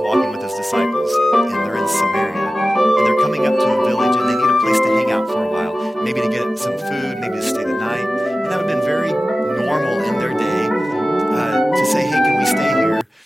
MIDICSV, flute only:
0, 0, Header, 1, 2, 480
1, 0, Start_track
1, 0, Key_signature, 1, "major"
1, 0, Tempo, 405405
1, 387, Time_signature, 6, 3, 24, 8
1, 4717, Tempo, 434783
1, 7597, Tempo, 418702
1, 9037, Tempo, 406229
1, 15136, End_track
2, 0, Start_track
2, 0, Title_t, "Flute"
2, 0, Program_c, 0, 73
2, 35, Note_on_c, 0, 82, 113
2, 88, Note_off_c, 0, 82, 0
2, 153, Note_on_c, 0, 81, 117
2, 375, Note_off_c, 0, 81, 0
2, 382, Note_on_c, 0, 81, 111
2, 618, Note_on_c, 0, 82, 100
2, 636, Note_off_c, 0, 81, 0
2, 851, Note_on_c, 0, 84, 112
2, 869, Note_off_c, 0, 82, 0
2, 1084, Note_off_c, 0, 84, 0
2, 1091, Note_on_c, 0, 86, 109
2, 1162, Note_off_c, 0, 86, 0
2, 1327, Note_on_c, 0, 87, 120
2, 1562, Note_off_c, 0, 87, 0
2, 1575, Note_on_c, 0, 86, 127
2, 1646, Note_off_c, 0, 86, 0
2, 1798, Note_on_c, 0, 84, 109
2, 1869, Note_off_c, 0, 84, 0
2, 2056, Note_on_c, 0, 83, 121
2, 2287, Note_on_c, 0, 84, 127
2, 2305, Note_off_c, 0, 83, 0
2, 2518, Note_off_c, 0, 84, 0
2, 2526, Note_on_c, 0, 79, 115
2, 2608, Note_off_c, 0, 79, 0
2, 2910, Note_on_c, 0, 81, 124
2, 2961, Note_off_c, 0, 81, 0
2, 3027, Note_on_c, 0, 79, 127
2, 3254, Note_on_c, 0, 86, 127
2, 3272, Note_off_c, 0, 79, 0
2, 3508, Note_on_c, 0, 84, 123
2, 3525, Note_off_c, 0, 86, 0
2, 3740, Note_off_c, 0, 84, 0
2, 3747, Note_on_c, 0, 86, 123
2, 3818, Note_off_c, 0, 86, 0
2, 3993, Note_on_c, 0, 81, 125
2, 4368, Note_on_c, 0, 83, 119
2, 4386, Note_off_c, 0, 81, 0
2, 4478, Note_on_c, 0, 81, 127
2, 4496, Note_off_c, 0, 83, 0
2, 4713, Note_on_c, 0, 86, 118
2, 4730, Note_off_c, 0, 81, 0
2, 4948, Note_on_c, 0, 88, 123
2, 4965, Note_off_c, 0, 86, 0
2, 5179, Note_off_c, 0, 88, 0
2, 5186, Note_on_c, 0, 86, 120
2, 5427, Note_on_c, 0, 84, 111
2, 5444, Note_off_c, 0, 86, 0
2, 5895, Note_on_c, 0, 83, 115
2, 5911, Note_off_c, 0, 84, 0
2, 6140, Note_off_c, 0, 83, 0
2, 6145, Note_on_c, 0, 81, 94
2, 6860, Note_off_c, 0, 81, 0
2, 7599, Note_on_c, 0, 74, 62
2, 7668, Note_off_c, 0, 74, 0
2, 7852, Note_on_c, 0, 79, 64
2, 7921, Note_off_c, 0, 79, 0
2, 8085, Note_on_c, 0, 78, 60
2, 8318, Note_off_c, 0, 78, 0
2, 8328, Note_on_c, 0, 76, 65
2, 8408, Note_off_c, 0, 76, 0
2, 8693, Note_on_c, 0, 74, 62
2, 8743, Note_off_c, 0, 74, 0
2, 8805, Note_on_c, 0, 72, 62
2, 8873, Note_off_c, 0, 72, 0
2, 9036, Note_on_c, 0, 74, 66
2, 9518, Note_on_c, 0, 76, 65
2, 9535, Note_off_c, 0, 74, 0
2, 9759, Note_on_c, 0, 74, 68
2, 9776, Note_off_c, 0, 76, 0
2, 10489, Note_off_c, 0, 74, 0
2, 10496, Note_on_c, 0, 69, 74
2, 10567, Note_off_c, 0, 69, 0
2, 10740, Note_on_c, 0, 76, 70
2, 10811, Note_off_c, 0, 76, 0
2, 10973, Note_on_c, 0, 74, 62
2, 11044, Note_off_c, 0, 74, 0
2, 11213, Note_on_c, 0, 73, 76
2, 11569, Note_off_c, 0, 73, 0
2, 11592, Note_on_c, 0, 71, 76
2, 11691, Note_on_c, 0, 69, 86
2, 11709, Note_off_c, 0, 71, 0
2, 11929, Note_off_c, 0, 69, 0
2, 11937, Note_on_c, 0, 69, 77
2, 12410, Note_off_c, 0, 69, 0
2, 12424, Note_on_c, 0, 71, 93
2, 12494, Note_off_c, 0, 71, 0
2, 12671, Note_on_c, 0, 69, 82
2, 13367, Note_off_c, 0, 69, 0
2, 13374, Note_on_c, 0, 78, 104
2, 13445, Note_off_c, 0, 78, 0
2, 13605, Note_on_c, 0, 83, 107
2, 13676, Note_off_c, 0, 83, 0
2, 13844, Note_on_c, 0, 81, 98
2, 13914, Note_off_c, 0, 81, 0
2, 14086, Note_on_c, 0, 79, 110
2, 14450, Note_on_c, 0, 78, 121
2, 14467, Note_off_c, 0, 79, 0
2, 14567, Note_off_c, 0, 78, 0
2, 14572, Note_on_c, 0, 76, 122
2, 14800, Note_off_c, 0, 76, 0
2, 14806, Note_on_c, 0, 76, 117
2, 14877, Note_off_c, 0, 76, 0
2, 15033, Note_on_c, 0, 81, 127
2, 15136, Note_off_c, 0, 81, 0
2, 15136, End_track
0, 0, End_of_file